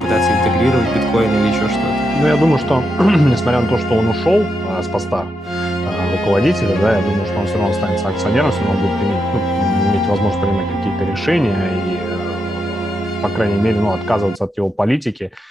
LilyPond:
<<
  \new Staff \with { instrumentName = "Violin" } { \time 3/4 \key f \minor \tempo 4 = 64 aes''8 g''16 f''16 ees''16 g''16 f''8 e''4 | f''2~ f''8 r8 | f''8 ees''4 des''8 c''4 | bes'4 g''4. r8 |
f''2. | }
  \new Staff \with { instrumentName = "Violin" } { \time 3/4 \key f \minor f'4 f'4 g'4 | f'2~ f'8. r16 | f'8 aes'8 f'8 aes'8 f'8 aes'8 | e'8 g'8 e'8 g'8 e'8 g'8 |
f'2. | }
  \new Staff \with { instrumentName = "Viola" } { \time 3/4 \key f \minor c'4 des'8 c'8 bes4 | aes2~ aes8. r16 | f8 aes8 f8 aes8 f8 aes8 | c'8 bes8 c'8 bes8 c'8 bes8 |
aes2. | }
  \new Staff \with { instrumentName = "Cello" } { \clef bass \time 3/4 \key f \minor f,4 des,4 c,4 | f,2~ f,8. r16 | f,4 f,4 f,4 | f,4 f,4 f,4 |
f,2. | }
>>